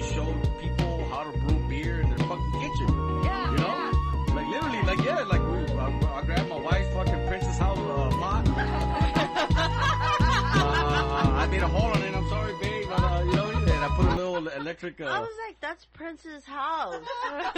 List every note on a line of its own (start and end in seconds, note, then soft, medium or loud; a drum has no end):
0.00 2.47 G#3 medium
0.00 2.48 B3 medium
0.00 2.49 D4 medium
0.00 2.14 A#4 medium
0.00 2.54 A#4 medium
0.00 2.14 A#5 medium
0.09 0.39 A#1 medium
0.09 muted clean electric guitar stroke soft
0.09 closed hi-hat medium
0.09 muted conga soft
0.29 0.42 F3 medium
0.29 0.43 B3 medium
0.29 0.43 D4 medium
0.29 0.43 G#4 medium
0.43 muted clean electric guitar stroke soft
0.43 kick medium
0.43 closed hi-hat medium
0.43 muted conga soft
0.64 1.06 B1 medium
0.64 muted clean electric guitar stroke soft
0.78 muted clean electric guitar stroke soft
0.78 snare loud
0.78 closed hi-hat medium
0.78 high conga medium
0.99 1.13 F3 medium
0.99 1.13 B3 medium
0.99 1.14 D4 medium
0.99 1.14 G#4 medium
1.14 muted clean electric guitar stroke soft
1.14 muted fingered electric bass stroke soft
1.14 closed hi-hat medium
1.34 1.76 B1 medium
1.34 muted clean electric guitar stroke soft
1.48 1.69 F3 medium
1.48 1.69 B3 medium
1.48 1.69 D4 medium
1.48 1.69 A#4 medium
1.48 kick medium
1.48 closed hi-hat medium
1.48 muted conga medium
1.48 low conga medium
1.83 2.13 A#1 medium
1.83 muted clean electric guitar stroke soft
1.83 closed hi-hat medium
1.83 muted conga soft
2.03 2.15 F3 soft
2.03 2.15 B3 soft
2.03 2.15 D4 soft
2.03 2.15 G#4 medium
2.03 kick medium
2.17 2.39 F3 medium
2.17 2.38 B3 medium
2.17 2.38 D4 medium
2.17 2.37 G#4 medium
2.17 2.87 B4 medium
2.17 2.87 B5 medium
2.17 2.91 B5 medium
2.17 muted fingered electric bass stroke soft
2.17 snare loud
2.17 closed hi-hat medium
2.17 high conga medium
2.39 2.51 B1 medium
2.39 muted clean electric guitar stroke soft
2.53 2.69 F3 medium
2.53 2.69 B3 medium
2.53 2.69 D4 medium
2.53 2.70 G#4 medium
2.53 closed hi-hat medium
2.53 high conga medium
2.74 2.86 A#1 medium
2.74 muted clean electric guitar stroke soft
2.85 3.17 D#2 medium
2.85 5.26 F#3 medium
2.85 5.27 C#4 soft
2.85 5.28 D#4 medium
2.85 4.25 A#4 medium
2.85 4.25 A#5 medium
2.85 muted clean electric guitar stroke soft
2.85 kick loud
2.85 closed hi-hat medium
2.85 muted conga soft
2.89 2.97 G#4 medium
2.89 3.46 C#6 loud
2.98 5.33 A#4 medium
3.09 3.22 D#3 medium
3.09 3.23 A#3 medium
3.09 3.23 C#4 medium
3.09 3.23 F#4 medium
3.23 muted clean electric guitar stroke soft
3.23 kick medium
3.23 closed hi-hat medium
3.23 muted conga soft
3.43 3.56 C#2 medium
3.43 3.60 D#6 medium
3.43 muted clean electric guitar stroke soft
3.57 4.16 C#6 medium
3.57 muted clean electric guitar stroke soft
3.57 snare loud
3.57 closed hi-hat medium
3.57 high conga medium
3.78 3.92 D#3 medium
3.78 3.92 A#3 medium
3.78 3.92 C#4 medium
3.78 3.92 F#4 medium
3.93 4.22 C#2 medium
3.93 muted clean electric guitar stroke soft
3.93 kick medium
3.93 closed hi-hat medium
4.13 4.28 B5 medium
4.13 muted clean electric guitar stroke soft
4.13 low conga medium
4.27 4.48 D#3 medium
4.27 4.48 A#3 medium
4.27 5.30 C#4 medium
4.27 4.48 C#4 medium
4.27 4.48 G#4 medium
4.27 4.85 A#5 loud
4.27 5.30 C#6 medium
4.27 kick medium
4.27 closed hi-hat medium
4.27 muted conga medium
4.62 muted clean electric guitar stroke soft
4.62 closed hi-hat medium
4.62 muted conga soft
4.62 low conga medium
4.82 4.95 D#3 soft
4.82 4.94 A#3 soft
4.82 4.94 C#4 soft
4.82 4.94 F#4 medium
4.82 5.00 C#6 medium
4.82 kick medium
4.96 5.17 D#3 medium
4.96 5.17 A#3 medium
4.96 5.17 C#4 medium
4.96 5.16 F#4 medium
4.96 5.53 D6 medium
4.96 snare loud
4.96 closed hi-hat medium
4.96 high conga medium
5.17 muted clean electric guitar stroke soft
5.30 5.61 A#1 medium
5.30 5.48 F3 medium
5.30 7.71 G#3 medium
5.30 7.71 B3 medium
5.30 5.48 B3 medium
5.30 5.48 D4 medium
5.30 7.73 D4 medium
5.30 5.48 G#4 medium
5.30 8.41 A#4 medium
5.30 8.41 A#5 medium
5.30 kick loud
5.30 closed hi-hat medium
5.30 high conga medium
5.36 7.74 A#4 medium
5.52 muted clean electric guitar stroke soft
5.67 5.96 A#1 loud
5.67 muted clean electric guitar stroke soft
5.67 closed hi-hat medium
5.67 muted conga soft
5.87 6.00 F3 medium
5.87 6.00 B3 medium
5.87 6.01 D4 medium
5.87 6.01 G#4 medium
6.01 muted clean electric guitar stroke soft
6.01 kick medium
6.01 closed hi-hat medium
6.01 muted conga medium
6.22 6.34 B1 medium
6.22 muted clean electric guitar stroke soft
6.36 muted clean electric guitar stroke soft
6.36 snare loud
6.36 closed hi-hat medium
6.36 high conga medium
6.57 6.70 F3 medium
6.57 6.71 B3 medium
6.57 6.70 D4 medium
6.57 6.71 G#4 medium
6.57 muted fingered electric bass stroke soft
6.71 7.29 B1 medium
6.71 7.04 D5 medium
6.71 muted clean electric guitar stroke soft
6.71 kick medium
6.71 closed hi-hat medium
6.92 muted clean electric guitar stroke soft
7.06 7.27 F3 medium
7.06 7.27 B3 medium
7.06 7.27 D4 medium
7.06 7.27 A#4 medium
7.06 7.25 F5 medium
7.06 kick medium
7.06 closed hi-hat medium
7.06 muted conga soft
7.06 low conga medium
7.27 7.40 F#5 medium
7.41 7.70 A#1 medium
7.41 7.74 G#5 medium
7.41 muted clean electric guitar stroke soft
7.41 closed hi-hat medium
7.41 muted conga soft
7.61 7.73 F3 soft
7.61 7.73 B3 soft
7.61 7.73 D4 medium
7.61 7.73 G#4 medium
7.61 kick medium
7.75 7.96 F3 medium
7.75 8.45 G#3 medium
7.75 8.43 B3 soft
7.75 7.96 B3 medium
7.75 7.96 D4 medium
7.75 8.46 D4 soft
7.75 7.95 G#4 medium
7.75 8.47 G#4 medium
7.75 8.09 A#5 medium
7.75 muted fingered electric bass stroke soft
7.75 snare medium
7.75 closed hi-hat medium
7.75 high conga medium
7.96 8.08 B1 medium
7.96 muted clean electric guitar stroke soft
7.96 high tom medium
8.11 8.26 F3 medium
8.11 8.27 B3 medium
8.11 8.27 D4 medium
8.11 8.27 G#4 medium
8.11 8.43 B5 medium
8.11 8.20 B5 loud
8.11 closed hi-hat medium
8.11 mid tom medium
8.11 high conga medium
8.31 8.43 F#1 medium
8.31 muted clean electric guitar stroke soft
8.31 floor tom medium
8.43 8.91 B1 loud
8.43 10.49 F#3 medium
8.43 10.50 B3 medium
8.43 10.51 C#4 medium
8.43 10.50 B4 medium
8.43 10.50 B5 medium
8.43 kick loud
8.43 closed hi-hat medium
8.43 crash loud
8.43 muted conga soft
8.48 10.52 D#4 medium
8.48 8.55 G4 medium
8.48 9.47 G#5 loud
8.56 10.55 G#4 medium
8.67 closed hi-hat medium
8.81 closed hi-hat medium
8.81 muted conga medium
9.01 kick medium
9.01 closed hi-hat medium
9.15 snare loud
9.15 closed hi-hat medium
9.15 high conga medium
9.35 closed hi-hat medium
9.50 10.08 G#1 loud
9.50 9.88 A#5 medium
9.50 kick medium
9.50 closed hi-hat medium
9.70 closed hi-hat soft
9.85 10.90 B5 loud
9.85 closed hi-hat medium
9.85 muted conga medium
10.05 closed hi-hat soft
10.20 10.55 A#1 loud
10.20 kick loud
10.20 closed hi-hat medium
10.20 muted conga soft
10.20 low conga medium
10.40 closed hi-hat medium
10.53 11.13 C2 loud
10.53 11.23 F#3 medium
10.53 11.24 A3 medium
10.53 11.24 C4 medium
10.53 11.24 D#4 medium
10.53 10.63 G#4 medium
10.53 11.23 A4 medium
10.53 11.23 A5 medium
10.53 snare loud
10.53 closed hi-hat medium
10.53 high conga medium
10.63 11.28 A4 medium
10.75 snare soft
10.75 closed hi-hat soft
10.89 open hi-hat medium
10.89 high conga medium
11.10 closed hi-hat medium
11.21 11.82 C#2 loud
11.21 13.97 E3 medium
11.21 13.98 B3 medium
11.21 13.98 C#4 medium
11.21 13.29 B4 medium
11.21 13.29 B5 medium
11.21 kick loud
11.21 closed hi-hat medium
11.21 muted conga soft
11.25 13.99 D#4 medium
11.25 14.00 G#4 medium
11.45 closed hi-hat medium
11.59 closed hi-hat medium
11.59 muted conga medium
11.79 kick medium
11.79 closed hi-hat medium
11.94 muted fingered electric bass stroke soft
11.94 snare loud
11.94 closed hi-hat medium
11.94 high conga medium
12.13 12.43 G#1 medium
12.13 closed hi-hat medium
12.29 closed hi-hat medium
12.49 closed hi-hat soft
12.63 closed hi-hat medium
12.63 muted conga medium
12.63 low conga medium
12.82 muted fingered electric bass stroke soft
12.82 closed hi-hat soft
12.98 13.27 C#2 loud
12.98 kick medium
12.98 closed hi-hat medium
12.98 muted conga soft
13.17 closed hi-hat medium
13.32 14.01 D#5 medium
13.32 14.01 D#6 medium
13.32 muted fingered electric bass stroke medium
13.32 snare loud
13.32 closed hi-hat medium
13.32 high conga medium
13.52 13.66 D#2 medium
13.52 snare soft
13.52 closed hi-hat soft
13.67 14.07 B5 medium
13.67 kick loud
13.67 open hi-hat medium
13.67 high conga medium
13.88 14.01 C#2 medium
13.88 closed hi-hat medium
13.99 14.17 F#1 loud
13.99 14.17 F#3 medium
13.99 14.17 F#3 loud
13.99 14.17 A#3 medium
13.99 14.17 C#4 medium
13.99 14.17 E4 loud
13.99 14.17 G#4 loud
13.99 14.17 C#5 medium
13.99 14.17 C#6 medium
13.99 kick loud
13.99 closed hi-hat medium
13.99 muted conga soft
14.04 14.17 E4 medium
14.04 14.17 G#4 medium
14.04 14.17 G#5 medium